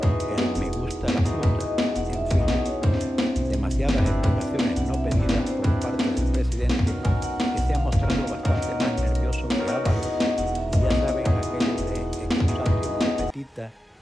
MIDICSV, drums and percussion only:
0, 0, Header, 1, 2, 480
1, 0, Start_track
1, 0, Tempo, 350877
1, 40, Time_signature, 4, 2, 24, 8
1, 18199, End_track
2, 0, Start_track
2, 0, Title_t, "Drums"
2, 36, Note_on_c, 9, 42, 82
2, 41, Note_on_c, 9, 36, 120
2, 173, Note_off_c, 9, 42, 0
2, 178, Note_off_c, 9, 36, 0
2, 276, Note_on_c, 9, 42, 95
2, 276, Note_on_c, 9, 69, 59
2, 413, Note_off_c, 9, 42, 0
2, 413, Note_off_c, 9, 69, 0
2, 516, Note_on_c, 9, 38, 116
2, 516, Note_on_c, 9, 42, 82
2, 653, Note_off_c, 9, 38, 0
2, 653, Note_off_c, 9, 42, 0
2, 757, Note_on_c, 9, 46, 76
2, 757, Note_on_c, 9, 69, 60
2, 885, Note_off_c, 9, 69, 0
2, 885, Note_on_c, 9, 69, 30
2, 894, Note_off_c, 9, 46, 0
2, 999, Note_on_c, 9, 42, 93
2, 1022, Note_off_c, 9, 69, 0
2, 1135, Note_off_c, 9, 42, 0
2, 1240, Note_on_c, 9, 42, 102
2, 1240, Note_on_c, 9, 69, 63
2, 1376, Note_off_c, 9, 42, 0
2, 1376, Note_off_c, 9, 69, 0
2, 1477, Note_on_c, 9, 38, 127
2, 1477, Note_on_c, 9, 42, 85
2, 1608, Note_on_c, 9, 36, 115
2, 1614, Note_off_c, 9, 38, 0
2, 1614, Note_off_c, 9, 42, 0
2, 1718, Note_on_c, 9, 46, 75
2, 1718, Note_on_c, 9, 69, 57
2, 1744, Note_off_c, 9, 36, 0
2, 1855, Note_off_c, 9, 46, 0
2, 1855, Note_off_c, 9, 69, 0
2, 1956, Note_on_c, 9, 42, 84
2, 1960, Note_on_c, 9, 36, 125
2, 2093, Note_off_c, 9, 42, 0
2, 2096, Note_off_c, 9, 36, 0
2, 2196, Note_on_c, 9, 42, 95
2, 2196, Note_on_c, 9, 69, 59
2, 2333, Note_off_c, 9, 42, 0
2, 2333, Note_off_c, 9, 69, 0
2, 2437, Note_on_c, 9, 38, 127
2, 2437, Note_on_c, 9, 42, 82
2, 2574, Note_off_c, 9, 38, 0
2, 2574, Note_off_c, 9, 42, 0
2, 2677, Note_on_c, 9, 46, 79
2, 2677, Note_on_c, 9, 69, 58
2, 2805, Note_off_c, 9, 69, 0
2, 2805, Note_on_c, 9, 69, 27
2, 2814, Note_off_c, 9, 46, 0
2, 2916, Note_on_c, 9, 42, 86
2, 2941, Note_off_c, 9, 69, 0
2, 3053, Note_off_c, 9, 42, 0
2, 3154, Note_on_c, 9, 42, 104
2, 3154, Note_on_c, 9, 69, 61
2, 3160, Note_on_c, 9, 36, 118
2, 3291, Note_off_c, 9, 42, 0
2, 3291, Note_off_c, 9, 69, 0
2, 3297, Note_off_c, 9, 36, 0
2, 3393, Note_on_c, 9, 38, 127
2, 3393, Note_on_c, 9, 42, 81
2, 3530, Note_off_c, 9, 38, 0
2, 3530, Note_off_c, 9, 42, 0
2, 3634, Note_on_c, 9, 46, 78
2, 3634, Note_on_c, 9, 69, 58
2, 3770, Note_off_c, 9, 46, 0
2, 3770, Note_off_c, 9, 69, 0
2, 3873, Note_on_c, 9, 42, 79
2, 3879, Note_on_c, 9, 36, 124
2, 4001, Note_on_c, 9, 38, 38
2, 4010, Note_off_c, 9, 42, 0
2, 4016, Note_off_c, 9, 36, 0
2, 4115, Note_on_c, 9, 42, 89
2, 4115, Note_on_c, 9, 69, 57
2, 4138, Note_off_c, 9, 38, 0
2, 4252, Note_off_c, 9, 42, 0
2, 4252, Note_off_c, 9, 69, 0
2, 4354, Note_on_c, 9, 38, 120
2, 4354, Note_on_c, 9, 42, 79
2, 4491, Note_off_c, 9, 38, 0
2, 4491, Note_off_c, 9, 42, 0
2, 4595, Note_on_c, 9, 46, 78
2, 4595, Note_on_c, 9, 69, 54
2, 4723, Note_off_c, 9, 69, 0
2, 4723, Note_on_c, 9, 69, 27
2, 4732, Note_off_c, 9, 46, 0
2, 4835, Note_on_c, 9, 42, 87
2, 4860, Note_off_c, 9, 69, 0
2, 4972, Note_off_c, 9, 42, 0
2, 5077, Note_on_c, 9, 42, 97
2, 5077, Note_on_c, 9, 69, 61
2, 5213, Note_off_c, 9, 42, 0
2, 5213, Note_off_c, 9, 69, 0
2, 5316, Note_on_c, 9, 38, 125
2, 5316, Note_on_c, 9, 42, 85
2, 5447, Note_on_c, 9, 36, 113
2, 5453, Note_off_c, 9, 38, 0
2, 5453, Note_off_c, 9, 42, 0
2, 5555, Note_on_c, 9, 46, 79
2, 5555, Note_on_c, 9, 69, 54
2, 5583, Note_off_c, 9, 36, 0
2, 5692, Note_off_c, 9, 46, 0
2, 5692, Note_off_c, 9, 69, 0
2, 5797, Note_on_c, 9, 42, 75
2, 5800, Note_on_c, 9, 36, 119
2, 5933, Note_off_c, 9, 42, 0
2, 5936, Note_off_c, 9, 36, 0
2, 6036, Note_on_c, 9, 42, 92
2, 6036, Note_on_c, 9, 69, 53
2, 6173, Note_off_c, 9, 42, 0
2, 6173, Note_off_c, 9, 69, 0
2, 6278, Note_on_c, 9, 38, 117
2, 6278, Note_on_c, 9, 42, 76
2, 6415, Note_off_c, 9, 38, 0
2, 6415, Note_off_c, 9, 42, 0
2, 6517, Note_on_c, 9, 46, 84
2, 6517, Note_on_c, 9, 69, 54
2, 6645, Note_off_c, 9, 69, 0
2, 6645, Note_on_c, 9, 69, 27
2, 6654, Note_off_c, 9, 46, 0
2, 6755, Note_on_c, 9, 42, 78
2, 6781, Note_off_c, 9, 69, 0
2, 6892, Note_off_c, 9, 42, 0
2, 6995, Note_on_c, 9, 42, 95
2, 6995, Note_on_c, 9, 69, 61
2, 7000, Note_on_c, 9, 36, 106
2, 7132, Note_off_c, 9, 42, 0
2, 7132, Note_off_c, 9, 69, 0
2, 7136, Note_off_c, 9, 36, 0
2, 7236, Note_on_c, 9, 38, 127
2, 7236, Note_on_c, 9, 42, 78
2, 7373, Note_off_c, 9, 38, 0
2, 7373, Note_off_c, 9, 42, 0
2, 7477, Note_on_c, 9, 46, 82
2, 7477, Note_on_c, 9, 69, 55
2, 7613, Note_off_c, 9, 46, 0
2, 7613, Note_off_c, 9, 69, 0
2, 7716, Note_on_c, 9, 42, 76
2, 7720, Note_on_c, 9, 36, 115
2, 7853, Note_off_c, 9, 42, 0
2, 7857, Note_off_c, 9, 36, 0
2, 7956, Note_on_c, 9, 42, 92
2, 7956, Note_on_c, 9, 69, 57
2, 8093, Note_off_c, 9, 42, 0
2, 8093, Note_off_c, 9, 69, 0
2, 8197, Note_on_c, 9, 38, 115
2, 8197, Note_on_c, 9, 42, 75
2, 8333, Note_off_c, 9, 38, 0
2, 8333, Note_off_c, 9, 42, 0
2, 8438, Note_on_c, 9, 46, 81
2, 8438, Note_on_c, 9, 69, 58
2, 8565, Note_off_c, 9, 69, 0
2, 8565, Note_on_c, 9, 69, 30
2, 8575, Note_off_c, 9, 46, 0
2, 8678, Note_on_c, 9, 42, 80
2, 8702, Note_off_c, 9, 69, 0
2, 8815, Note_off_c, 9, 42, 0
2, 8917, Note_on_c, 9, 42, 92
2, 8917, Note_on_c, 9, 69, 61
2, 9054, Note_off_c, 9, 42, 0
2, 9054, Note_off_c, 9, 69, 0
2, 9158, Note_on_c, 9, 38, 127
2, 9158, Note_on_c, 9, 42, 80
2, 9291, Note_on_c, 9, 36, 106
2, 9295, Note_off_c, 9, 38, 0
2, 9295, Note_off_c, 9, 42, 0
2, 9400, Note_on_c, 9, 46, 81
2, 9400, Note_on_c, 9, 69, 59
2, 9427, Note_off_c, 9, 36, 0
2, 9537, Note_off_c, 9, 46, 0
2, 9537, Note_off_c, 9, 69, 0
2, 9639, Note_on_c, 9, 42, 77
2, 9643, Note_on_c, 9, 36, 113
2, 9776, Note_off_c, 9, 42, 0
2, 9780, Note_off_c, 9, 36, 0
2, 9881, Note_on_c, 9, 42, 86
2, 9881, Note_on_c, 9, 69, 61
2, 10018, Note_off_c, 9, 42, 0
2, 10018, Note_off_c, 9, 69, 0
2, 10119, Note_on_c, 9, 38, 108
2, 10119, Note_on_c, 9, 42, 81
2, 10256, Note_off_c, 9, 38, 0
2, 10256, Note_off_c, 9, 42, 0
2, 10360, Note_on_c, 9, 46, 77
2, 10360, Note_on_c, 9, 69, 58
2, 10488, Note_off_c, 9, 69, 0
2, 10488, Note_on_c, 9, 69, 29
2, 10497, Note_off_c, 9, 46, 0
2, 10600, Note_on_c, 9, 42, 80
2, 10624, Note_off_c, 9, 69, 0
2, 10736, Note_off_c, 9, 42, 0
2, 10839, Note_on_c, 9, 42, 94
2, 10839, Note_on_c, 9, 69, 63
2, 10843, Note_on_c, 9, 36, 99
2, 10976, Note_off_c, 9, 42, 0
2, 10976, Note_off_c, 9, 69, 0
2, 10980, Note_off_c, 9, 36, 0
2, 11078, Note_on_c, 9, 38, 126
2, 11078, Note_on_c, 9, 42, 87
2, 11215, Note_off_c, 9, 38, 0
2, 11215, Note_off_c, 9, 42, 0
2, 11319, Note_on_c, 9, 46, 80
2, 11319, Note_on_c, 9, 69, 59
2, 11456, Note_off_c, 9, 46, 0
2, 11456, Note_off_c, 9, 69, 0
2, 11559, Note_on_c, 9, 42, 82
2, 11562, Note_on_c, 9, 36, 115
2, 11689, Note_on_c, 9, 38, 36
2, 11696, Note_off_c, 9, 42, 0
2, 11699, Note_off_c, 9, 36, 0
2, 11798, Note_on_c, 9, 42, 94
2, 11798, Note_on_c, 9, 69, 61
2, 11826, Note_off_c, 9, 38, 0
2, 11935, Note_off_c, 9, 42, 0
2, 11935, Note_off_c, 9, 69, 0
2, 12039, Note_on_c, 9, 38, 115
2, 12039, Note_on_c, 9, 42, 80
2, 12176, Note_off_c, 9, 38, 0
2, 12176, Note_off_c, 9, 42, 0
2, 12279, Note_on_c, 9, 46, 73
2, 12279, Note_on_c, 9, 69, 61
2, 12407, Note_off_c, 9, 69, 0
2, 12407, Note_on_c, 9, 69, 30
2, 12416, Note_off_c, 9, 46, 0
2, 12520, Note_on_c, 9, 42, 84
2, 12544, Note_off_c, 9, 69, 0
2, 12657, Note_off_c, 9, 42, 0
2, 12760, Note_on_c, 9, 42, 95
2, 12760, Note_on_c, 9, 69, 66
2, 12897, Note_off_c, 9, 42, 0
2, 12897, Note_off_c, 9, 69, 0
2, 13000, Note_on_c, 9, 38, 122
2, 13000, Note_on_c, 9, 42, 84
2, 13136, Note_off_c, 9, 38, 0
2, 13136, Note_off_c, 9, 42, 0
2, 13239, Note_on_c, 9, 46, 78
2, 13239, Note_on_c, 9, 69, 62
2, 13376, Note_off_c, 9, 46, 0
2, 13376, Note_off_c, 9, 69, 0
2, 13480, Note_on_c, 9, 42, 79
2, 13480, Note_on_c, 9, 49, 76
2, 13481, Note_on_c, 9, 36, 117
2, 13617, Note_off_c, 9, 36, 0
2, 13617, Note_off_c, 9, 42, 0
2, 13617, Note_off_c, 9, 49, 0
2, 13719, Note_on_c, 9, 42, 98
2, 13719, Note_on_c, 9, 69, 62
2, 13856, Note_off_c, 9, 42, 0
2, 13856, Note_off_c, 9, 69, 0
2, 13958, Note_on_c, 9, 38, 118
2, 13958, Note_on_c, 9, 42, 84
2, 14095, Note_off_c, 9, 38, 0
2, 14095, Note_off_c, 9, 42, 0
2, 14197, Note_on_c, 9, 46, 76
2, 14197, Note_on_c, 9, 69, 62
2, 14325, Note_off_c, 9, 69, 0
2, 14325, Note_on_c, 9, 69, 32
2, 14334, Note_off_c, 9, 46, 0
2, 14435, Note_on_c, 9, 42, 86
2, 14462, Note_off_c, 9, 69, 0
2, 14572, Note_off_c, 9, 42, 0
2, 14676, Note_on_c, 9, 42, 101
2, 14676, Note_on_c, 9, 69, 66
2, 14679, Note_on_c, 9, 36, 111
2, 14813, Note_off_c, 9, 42, 0
2, 14813, Note_off_c, 9, 69, 0
2, 14816, Note_off_c, 9, 36, 0
2, 14917, Note_on_c, 9, 38, 127
2, 14917, Note_on_c, 9, 42, 88
2, 15054, Note_off_c, 9, 38, 0
2, 15054, Note_off_c, 9, 42, 0
2, 15157, Note_on_c, 9, 46, 69
2, 15157, Note_on_c, 9, 69, 58
2, 15294, Note_off_c, 9, 46, 0
2, 15294, Note_off_c, 9, 69, 0
2, 15395, Note_on_c, 9, 42, 81
2, 15399, Note_on_c, 9, 36, 121
2, 15532, Note_off_c, 9, 42, 0
2, 15536, Note_off_c, 9, 36, 0
2, 15635, Note_on_c, 9, 42, 98
2, 15635, Note_on_c, 9, 69, 59
2, 15772, Note_off_c, 9, 42, 0
2, 15772, Note_off_c, 9, 69, 0
2, 15875, Note_on_c, 9, 38, 126
2, 15875, Note_on_c, 9, 42, 82
2, 16011, Note_off_c, 9, 38, 0
2, 16011, Note_off_c, 9, 42, 0
2, 16113, Note_on_c, 9, 46, 74
2, 16113, Note_on_c, 9, 69, 59
2, 16241, Note_off_c, 9, 69, 0
2, 16241, Note_on_c, 9, 69, 29
2, 16250, Note_off_c, 9, 46, 0
2, 16352, Note_on_c, 9, 42, 84
2, 16377, Note_off_c, 9, 69, 0
2, 16489, Note_off_c, 9, 42, 0
2, 16594, Note_on_c, 9, 42, 105
2, 16594, Note_on_c, 9, 69, 61
2, 16731, Note_off_c, 9, 42, 0
2, 16731, Note_off_c, 9, 69, 0
2, 16834, Note_on_c, 9, 38, 127
2, 16834, Note_on_c, 9, 42, 89
2, 16967, Note_on_c, 9, 36, 114
2, 16970, Note_off_c, 9, 38, 0
2, 16970, Note_off_c, 9, 42, 0
2, 17075, Note_on_c, 9, 46, 75
2, 17075, Note_on_c, 9, 69, 58
2, 17104, Note_off_c, 9, 36, 0
2, 17212, Note_off_c, 9, 46, 0
2, 17212, Note_off_c, 9, 69, 0
2, 17314, Note_on_c, 9, 42, 80
2, 17320, Note_on_c, 9, 36, 124
2, 17451, Note_off_c, 9, 42, 0
2, 17457, Note_off_c, 9, 36, 0
2, 17554, Note_on_c, 9, 42, 93
2, 17554, Note_on_c, 9, 69, 58
2, 17691, Note_off_c, 9, 42, 0
2, 17691, Note_off_c, 9, 69, 0
2, 17792, Note_on_c, 9, 38, 125
2, 17792, Note_on_c, 9, 42, 78
2, 17929, Note_off_c, 9, 38, 0
2, 17929, Note_off_c, 9, 42, 0
2, 18034, Note_on_c, 9, 46, 76
2, 18034, Note_on_c, 9, 69, 56
2, 18171, Note_off_c, 9, 46, 0
2, 18171, Note_off_c, 9, 69, 0
2, 18199, End_track
0, 0, End_of_file